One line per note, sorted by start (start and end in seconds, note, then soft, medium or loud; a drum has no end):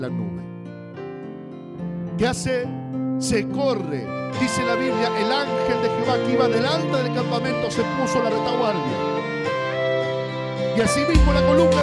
0.00 0.90 A#2 medium
0.00 0.64 D4 soft
0.00 0.36 F4 soft
0.07 1.77 F3 soft
0.07 0.90 A#4 soft
0.37 0.90 F4 soft
0.65 0.90 D4 soft
0.94 2.06 D3 medium
1.23 2.64 A3 soft
1.51 2.61 F4 soft
1.78 2.64 F3 soft
1.78 2.61 A4 soft
2.07 2.35 E3 medium
2.35 2.63 D3 soft
2.63 4.34 C3 medium
2.93 4.06 C4 soft
3.21 3.78 E4 soft
3.50 4.31 G3 soft
3.50 4.32 G4 medium
3.80 4.32 E4 soft
4.04 4.32 C4 soft
4.04 4.31 D5 medium
4.33 4.90 F2 medium
4.33 4.91 C3 medium
4.33 6.03 C3 medium
4.33 4.90 F3 medium
4.33 9.41 F3 medium
4.33 6.03 A3 medium
4.33 4.90 A3 loud
4.33 4.91 C4 medium
4.33 6.03 F4 medium
4.33 4.93 F4 medium
4.33 4.90 C5 loud
4.89 5.19 F3 medium
4.89 5.20 A3 medium
4.89 5.44 A4 loud
4.93 5.19 C4 medium
4.93 5.17 F4 medium
5.18 5.45 F3 soft
5.18 5.46 A3 soft
5.18 5.47 C4 medium
5.18 5.47 F4 medium
5.45 5.75 F3 medium
5.45 5.76 A3 medium
5.45 5.75 C4 medium
5.45 6.03 A4 loud
5.49 5.73 F4 medium
5.75 6.03 F3 soft
5.75 6.05 A3 soft
5.75 6.05 C4 soft
5.75 6.04 F4 medium
6.02 6.61 A#2 medium
6.02 7.73 D3 medium
6.02 6.61 F3 medium
6.02 7.73 A#3 medium
6.02 6.61 A#3 medium
6.02 6.63 D4 medium
6.02 7.73 F4 medium
6.02 6.32 A#4 loud
6.06 6.64 F4 loud
6.33 6.86 A#4 medium
6.62 6.90 F3 medium
6.62 6.90 A#3 medium
6.62 6.89 D4 medium
6.62 6.87 F4 medium
6.88 7.17 A#3 soft
6.88 7.18 D4 soft
6.88 7.17 F4 medium
7.17 7.46 F3 medium
7.17 7.47 A#3 medium
7.17 7.46 D4 medium
7.17 7.44 F4 medium
7.45 7.75 A#3 soft
7.45 7.75 D4 soft
7.45 7.74 F4 soft
7.45 7.73 D5 medium
7.74 9.43 D3 medium
7.74 8.31 D3 medium
7.74 8.29 F3 medium
7.74 9.43 A3 medium
7.74 8.30 A3 loud
7.74 8.31 D4 medium
7.74 9.43 F4 medium
7.74 8.32 F4 medium
7.74 8.34 C5 loud
8.30 8.59 F3 medium
8.30 8.60 A3 medium
8.30 8.60 D4 medium
8.30 8.58 F4 medium
8.30 8.88 A4 medium
8.59 8.88 A3 soft
8.59 8.88 D4 soft
8.59 8.88 F4 medium
8.88 9.16 F3 medium
8.88 9.17 A3 medium
8.88 9.16 D4 medium
8.88 9.14 F4 medium
8.88 9.18 A4 loud
9.15 9.45 A3 soft
9.15 9.45 D4 soft
9.15 9.44 F4 medium
9.15 9.47 A#4 loud
9.44 10.01 C3 medium
9.44 11.81 C3 medium
9.44 11.13 E3 medium
9.44 9.99 G3 medium
9.44 11.13 G3 medium
9.44 10.01 C4 medium
9.44 10.01 E4 medium
9.44 11.14 E4 medium
9.44 10.02 G4 medium
9.44 9.75 C5 loud
9.73 10.30 E5 loud
10.01 10.29 G3 medium
10.01 10.30 C4 medium
10.01 10.29 E4 medium
10.01 10.27 G4 medium
10.29 10.56 C4 soft
10.29 10.57 E4 soft
10.29 10.58 G4 medium
10.56 10.85 G3 medium
10.56 10.86 C4 medium
10.56 10.87 E4 medium
10.56 10.85 G4 medium
10.85 11.16 C4 soft
10.85 11.15 E4 soft
10.85 11.15 G4 soft
10.85 11.12 D5 loud
11.14 11.71 F2 medium
11.14 11.81 F2 loud
11.14 11.72 C3 medium
11.14 11.72 F3 medium
11.14 11.81 F3 medium
11.14 11.81 A3 medium
11.14 11.71 A3 medium
11.14 11.81 C4 loud
11.14 11.73 C4 medium
11.14 11.81 F4 medium
11.14 11.75 F4 medium
11.14 11.73 C5 loud
11.14 11.81 C5 medium
11.14 kick loud
11.14 ride medium
11.14 shaker medium
11.42 11.81 F5 medium
11.57 shaker medium
11.71 11.81 F3 medium
11.71 11.81 A3 medium
11.71 11.81 C4 medium
11.71 11.81 A4 loud
11.71 11.81 C6 loud
11.71 ride medium
11.71 shaker soft
11.75 11.81 F4 medium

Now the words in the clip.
la nube. ¿Qué hace? Se corre. Dice la Biblia, el ángel de Jehová que iba delante del campamento se puso la retaguardia. Y asimismo la columna